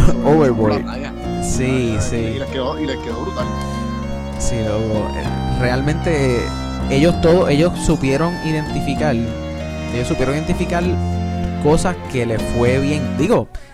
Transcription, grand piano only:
0.00 1.20 A#1 medium
1.24 1.53 A#1 medium
1.54 3.05 D#2 medium
3.09 3.38 D#2 medium
3.40 4.90 C#2 medium
4.93 5.23 C#2 medium
5.25 6.76 C2 medium
6.80 7.09 C2 medium
7.12 8.62 F1 medium
8.66 8.95 A#1 medium
8.97 10.47 D#2 medium
10.51 10.80 C2 medium
10.82 12.32 F2 medium
12.37 12.66 C#2 medium
12.67 13.28 F#2 loud

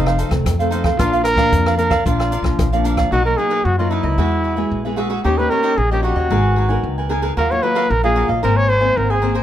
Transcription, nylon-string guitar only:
0.00 0.43 F2 medium
0.00 0.17 D#3 medium
0.00 0.18 A3 medium
0.00 0.18 C4 medium
0.30 0.54 D#3 medium
0.30 0.54 A3 medium
0.30 0.54 C4 medium
0.45 0.96 C3 medium
0.60 0.95 D#3 medium
0.60 0.95 A3 medium
0.60 0.95 C4 medium
0.98 1.49 A#2 medium
0.98 1.35 F3 medium
0.98 1.35 A#3 medium
0.98 1.35 D4 medium
1.37 1.74 F3 medium
1.37 1.74 A#3 medium
1.37 1.74 D4 medium
1.52 2.03 F2 medium
1.78 1.94 F3 medium
1.78 1.94 A#3 medium
1.78 1.95 D4 medium
2.05 2.56 A#2 medium
2.05 2.30 F3 medium
2.05 2.31 A#3 medium
2.05 2.31 D4 medium
2.43 2.67 F3 medium
2.43 2.67 A#3 medium
2.43 2.67 D4 medium
2.58 3.09 F2 medium
2.73 3.08 F3 medium
2.73 3.08 A#3 medium
2.73 3.08 D4 medium
3.12 3.63 B2 medium
3.12 3.20 F#3 medium
3.12 3.20 A#3 medium
3.12 3.21 D#4 medium
3.26 3.35 F#3 medium
3.26 3.35 A#3 medium
3.26 3.35 D#4 medium
3.38 3.74 F#3 medium
3.38 3.74 A#3 medium
3.38 3.74 D#4 medium
3.66 4.16 F#2 medium
3.79 4.15 F#3 medium
3.79 4.15 A#3 medium
3.79 4.15 D#4 medium
4.19 4.69 E3 medium
4.19 4.54 G#3 medium
4.19 4.54 B3 medium
4.19 4.55 F#4 medium
4.57 4.80 G#3 medium
4.57 4.80 B3 medium
4.57 4.80 F#4 medium
4.85 4.94 G#3 medium
4.85 4.94 B3 medium
4.85 4.94 F#4 medium
4.98 5.22 G#3 medium
4.98 5.23 B3 medium
4.98 5.23 F#4 medium
5.25 5.75 D#3 medium
5.25 5.34 A#3 medium
5.25 5.34 C#4 soft
5.25 5.34 G4 medium
5.39 5.47 A#3 medium
5.39 5.48 C#4 medium
5.39 5.48 G4 medium
5.51 5.76 A#3 medium
5.51 5.76 C#4 medium
5.51 5.76 G4 medium
5.78 6.29 A#2 medium
5.92 6.27 A#3 medium
5.92 6.27 C#4 medium
5.92 6.27 G4 medium
6.31 6.81 G#3 medium
6.31 6.66 B3 medium
6.31 6.67 D#4 medium
6.31 6.67 A#4 medium
6.69 7.06 B3 medium
6.69 7.06 D#4 medium
6.69 7.06 A#4 medium
6.84 7.35 D#3 medium
7.10 7.27 B3 medium
7.10 7.28 D#4 medium
7.10 7.28 A#4 medium
7.37 7.88 D#3 medium
7.37 7.46 F#3 medium
7.37 7.47 A#3 medium
7.37 7.47 F4 medium
7.51 7.60 F#3 medium
7.51 7.60 A#3 medium
7.51 7.60 F4 medium
7.63 7.88 F#3 medium
7.63 7.88 A#3 medium
7.63 7.89 F4 medium
7.90 8.41 A#2 medium
8.03 8.39 F#3 medium
8.03 8.39 A#3 medium
8.03 8.40 F4 medium
8.43 8.94 G#2 medium
8.43 8.68 D#3 medium
8.43 8.68 A#3 medium
8.43 8.69 C4 medium
8.81 8.95 D#3 medium
8.81 9.18 A#3 medium
8.81 9.18 C4 medium
8.96 9.21 D#3 medium
9.22 9.40 D#3 medium
9.22 9.40 A#3 medium
9.22 9.40 C4 medium

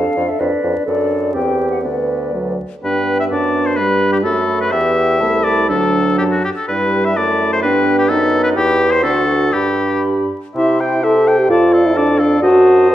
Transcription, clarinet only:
0.00 0.41 A4 soft
0.40 0.86 B4 medium
0.86 1.35 A4 soft
1.34 1.82 G4 soft
1.83 2.57 B4 soft
2.83 3.27 D4 soft
3.30 4.25 D4 soft
4.23 4.74 F#4 soft
4.72 5.22 G4 soft
5.20 5.44 E4 soft
5.44 5.71 E4 soft
5.69 6.43 D4 soft
6.68 7.66 E4 soft
7.64 8.09 D4 soft
8.10 8.57 D#4 soft
8.56 9.04 E4 soft
9.03 9.26 F#4 medium
9.27 9.52 F#4 soft
9.53 10.29 G4 soft
10.55 10.81 G4 soft
10.80 11.05 C5 soft
11.04 11.28 G4 soft
11.26 11.49 C5 soft
11.50 11.75 A4 soft
11.73 11.98 D5 soft
11.96 12.22 A4 soft
12.20 12.42 D5 soft
12.43 12.94 C5 soft

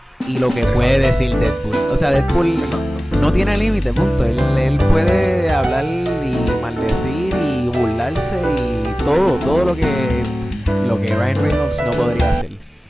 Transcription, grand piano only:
0.62 1.04 B4 medium
0.62 1.05 D5 medium
1.04 1.45 B4 medium
1.04 1.47 E5 medium
1.31 1.44 E3 medium
1.31 1.45 A3 medium
1.31 1.45 B3 medium
1.31 1.45 D4 medium
1.45 1.71 B4 medium
1.45 1.51 D5 medium
1.73 2.26 D4 medium
1.73 2.26 E4 medium
1.73 2.12 B4 loud
2.14 2.28 G4 medium
2.28 2.55 C4 medium
2.28 2.55 F4 medium
2.28 2.54 A4 medium
2.56 2.70 C4 soft
2.56 3.36 F4 soft
2.56 3.36 A4 medium
2.71 2.96 F3 medium
2.71 2.96 A3 medium
2.71 2.96 C4 medium
2.71 2.97 E4 medium
3.11 3.76 F3 medium
3.11 3.76 A3 medium
3.11 3.76 B3 medium
3.11 3.77 D4 medium
3.97 4.38 D4 medium
3.97 4.38 E4 medium
3.97 4.40 B4 medium
4.37 4.62 E3 medium
4.37 4.63 G3 soft
4.37 4.63 B3 soft
4.37 4.63 D4 medium
4.37 5.19 E4 medium
4.37 4.80 G4 medium
4.37 4.81 C5 medium
4.79 5.44 E3 medium
4.79 5.44 G3 medium
4.79 5.44 B3 medium
4.79 5.45 D4 medium
4.79 5.07 G4 medium
4.79 5.07 B4 medium
4.79 5.08 D5 medium
5.07 5.60 G4 medium
5.07 5.61 B4 medium
5.07 5.46 E5 medium
5.49 5.63 G5 medium
5.64 6.06 A4 medium
5.64 6.05 D#5 medium
5.64 6.07 F#5 loud
6.06 6.48 F#4 medium
6.06 6.75 A4 medium
6.06 6.45 D#5 medium
6.33 6.46 F#3 medium
6.33 6.46 A3 medium
6.33 6.47 C4 medium
6.33 6.47 D#4 medium
6.48 6.76 D#4 medium
6.48 6.90 F#4 medium
6.48 6.54 B4 medium
6.76 6.89 C4 medium
6.76 7.29 D#4 medium
6.76 7.15 A4 medium
6.90 7.31 F#3 medium
6.90 7.30 A3 soft
6.90 7.32 C4 soft
6.90 7.31 F#4 medium
7.31 7.56 G3 medium
7.31 7.56 A3 medium
7.31 7.56 D4 medium
7.31 7.57 F#4 medium
7.31 7.74 G4 medium
7.31 7.71 D5 medium
7.75 8.15 G4 medium
7.75 8.54 A4 medium
7.75 8.13 E5 medium
8.15 8.96 F#4 medium
8.15 8.42 G4 medium
8.15 8.41 D5 medium
8.43 8.96 D4 medium
8.43 8.84 G4 medium
8.43 8.82 B4 medium
8.85 8.98 G4 medium
9.00 9.25 C4 medium
9.00 9.25 F#4 medium
9.00 9.25 A4 medium
9.27 9.40 C4 medium
9.27 9.82 F#4 soft
9.27 10.06 A4 medium
9.40 9.65 F#3 medium
9.40 9.65 A3 medium
9.40 9.65 C4 soft
9.40 9.66 E4 medium
9.82 10.46 F#3 medium
9.82 10.46 A3 medium
9.82 10.47 C4 medium
9.82 10.47 F#4 medium
10.67 11.36 D4 medium
10.67 11.09 E4 medium
10.67 11.06 B4 medium
11.10 11.89 E4 medium
11.10 11.53 C5 medium
11.36 11.49 E3 medium
11.36 11.49 A3 medium
11.36 11.49 B3 medium
11.36 11.50 D4 medium
11.52 11.78 B4 medium
11.52 11.77 D5 medium
11.78 12.20 B4 medium
11.78 12.20 E5 loud
11.92 12.41 E3 medium
11.92 12.41 A3 medium
11.92 12.41 B3 medium
11.92 12.41 D4 medium
12.20 12.41 B4 medium
12.20 12.41 E5 medium
12.20 12.41 G5 loud

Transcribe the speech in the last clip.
y lo que puede decir Deadpool. O sea, Deadpool Exacto. No tiene límite, punto. Él, él puede hablar y maldecir y burlarse y todo, todo lo que, lo que Ryan Reynolds no podría hacer.